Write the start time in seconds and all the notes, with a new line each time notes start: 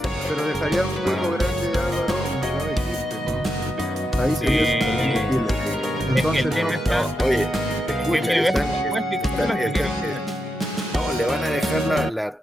0.03 F#1 C#3 F#3 G#3 A#3 C#4 F#4 G#4 A#4 C#5, kick, crash, tambourine
0.21 muted clean electric guitar stroke, closed hi-hat, tambourine
0.29 A#4
0.37 A#3 F#4 G#4 C#5, muted clean electric guitar stroke, closed hi-hat, tambourine
0.51 F#1 C#4 G#4 A#4, closed hi-hat
0.71 F#1 A#3 F#4 G#4 C#5, snare, tambourine
0.89 muted clean electric guitar stroke, closed hi-hat
0.97 B4
1.05 F#2 A#3 C#4 F#4 G#4 A#4 C#5, closed hi-hat, tambourine
1.18 A#4
1.23 muted clean electric guitar stroke, closed hi-hat, tambourine
1.40 F#1 A#3 F#4 G#4 C#5, muted clean electric guitar stroke, kick, closed hi-hat, tambourine
1.57 muted clean electric guitar stroke, closed hi-hat, tambourine
1.73 F#1 A#3 C#4 F#4 G#4 A#4, kick, closed hi-hat, tambourine
1.91 D#5, muted clean electric guitar stroke, closed hi-hat, tambourine
2.08 F#1 A#3 F#4 G#4 C#5, muted clean electric guitar stroke, snare, tambourine
2.25 C#4 G#4 A#4, closed hi-hat
2.42 F1 A#3 C#4 F#4 G#4 A#4 C#5 D#5, closed hi-hat, tambourine
2.59 muted clean electric guitar stroke, closed hi-hat
2.76 F#1 B2 D#3 B3 D#4 F#4 B4 D#5, kick, closed hi-hat, tambourine
2.93 muted clean electric guitar stroke, closed hi-hat, tambourine
3.10 B3 D#4 F#4 D#5, muted clean electric guitar stroke, closed hi-hat, tambourine
3.27 F#1 D#4 F#4 B4, closed hi-hat
3.44 F#1 B3 D#4 F#4 D#5, snare, tambourine
3.61 muted clean electric guitar stroke, closed hi-hat
3.78 F#2 B3 D#4 F#4 B4 D#5, closed hi-hat, tambourine
3.95 muted clean electric guitar stroke, closed hi-hat, tambourine
4.12 F#1 B3 D#4 F#4 D#5, muted clean electric guitar stroke, kick, closed hi-hat, tambourine
4.30 muted clean electric guitar stroke, closed hi-hat
4.46 F#1 B3 D#4 F#4 B4 D#5, kick, closed hi-hat, tambourine
4.64 muted clean electric guitar stroke, closed hi-hat, tambourine
4.80 F#1 B3 D#4 F#4 F5, muted clean electric guitar stroke, snare, tambourine
4.98 D#4 F#4 B4, closed hi-hat
5.14 G1 B3 D#4 F#4 B4 C#5, closed hi-hat, tambourine
5.32 muted clean electric guitar stroke, closed hi-hat
5.48 G#1 G#2 B2 G#3 B3 D#4 G#4 A#4 C#5 D#5, kick, closed hi-hat, tambourine
5.66 muted clean electric guitar stroke, closed hi-hat, tambourine
5.74 A#4
5.83 B3 G#4 A#4 C#5, muted clean electric guitar stroke, closed hi-hat, tambourine
5.97 G#1 B3 D#4 A#4, closed hi-hat
6.17 G#1 B3 G#4 A#4 D#5, snare, tambourine
6.33 muted clean electric guitar stroke, closed hi-hat
6.51 G#2 B3 D#4 G#4 A#4 B4 D#5, closed hi-hat, tambourine
6.68 muted clean electric guitar stroke, closed hi-hat, tambourine
6.85 G#1 B3 G#4 A#4 D#5 F5, muted clean electric guitar stroke, kick, closed hi-hat, tambourine
7.03 muted clean electric guitar stroke, closed hi-hat, tambourine
7.19 G#1 B3 D#4 G#4 A#4 D#5 F#5, kick, closed hi-hat, tambourine
7.37 closed hi-hat, tambourine
7.53 G#1 B3 G#4 A#4 D#5, muted clean electric guitar stroke, snare, tambourine
7.71 B3 D#4 A#4, closed hi-hat
7.87 C2 B3 D#4 G#4 A#4 D#5 F5, closed hi-hat, tambourine
8.04 muted clean electric guitar stroke, closed hi-hat
8.21 G#2 C#3 F#3 C#4 F#4 F#5
8.55 C#2 C#4 F#4 G#4 C#5 F#5, kick, snare, crash
9.24 C#2 C#4 F#4 G#4 C#5, kick, snare
9.74 C#2 C#4 F#4 G#4 C#5 F#5, kick, snare, crash
10.27 snare
10.61 snare
10.77 snare
10.94 D#2 A#2 D#3 F#3 D#4 F#4 A#4 D#5 F#5, kick, crash, tambourine
11.11 muted clean electric guitar stroke, closed hi-hat
11.28 D#2 D#4 F#4 A#4 C#5 F#5, muted clean electric guitar stroke, closed hi-hat, tambourine
11.45 F#4 A#4 D#5, closed hi-hat
11.62 D#2 D#4 F#4 A#4 F#5, snare, tambourine
11.80 muted clean electric guitar stroke, closed hi-hat
11.96 D#2 D#4 F#4 A#4 D#5 F#5, closed hi-hat, tambourine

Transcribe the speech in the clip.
central. Pero dejaría un hueco grande Álvaro en el lado de Quispe, ¿no? Ahí sería su talón de Aquiles. Entonces, no, está, oye, escucha, no, le van a dejar la, la,